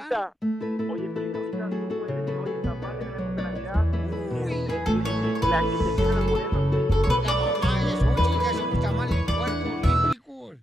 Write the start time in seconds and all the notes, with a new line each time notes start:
0.42 A3
0.60 E4 A4 B4
0.79 E4 A4 B4
0.98 E3
1.16 E4 A4 B4
1.34 E4 A4 B4
1.53 F#3
1.71 F#4 G#4 A4
1.90 F#4 G#4 A4
2.08 C#3
2.27 F#4 G#4 A4 B4
2.46 F#4 G#4 A4
2.64 B1 B3
2.82 B4 C#5 D5
3.00 B4 C#5 D5
3.18 F#3
3.38 B4 C#5 D5
3.55 B4 C#5 D5
3.74 E2 E3
3.93 E4 G#4 B4
4.12 E4 G#4 B4
4.30 B2
4.50 E4 G#4 B4
4.68 E4 G#4 B4
4.86 A1 A3 A4
5.05 E4 A4 B4 C#5
5.23 E4 A4 B4
5.35 C#5
5.42 A1 E3 B4
5.61 E4 A4 B4
5.79 A1 E4 A4 B4
5.98 F#1 F#3 A4
6.04 A4
6.12 A4
6.16 F#4 G#4 A4
6.21 A4
6.28 A4
6.34 F#4 G#4 A4
6.52 F#1 C#3
6.72 F#4 G#4 A4
6.89 F#1 F#4 G#4 A4
7.04 B1 C#5
7.09 B3 B4
7.27 B4 C#5 D5
7.45 B4 C#5 D5
7.55 D5
7.62 B1 F#3 C#5
7.81 D4 B4 C#5
8.00 B1 B4 C#5 D5
8.17 E2 E3 B4
8.25 B4
8.32 E4 G#4 B4
8.40 B4
8.49 B4
8.53 E4 G#4 B4
8.71 E2 B2
8.90 E4 G#4 B4
9.09 E2 E4 G#4 B4 C#5
9.27 E2 E3 D5
9.46 D4 E4 G#4 F#5
9.65 D4 E4 G#4
9.83 E2 B2 E5
10.03 D4 E4 G#4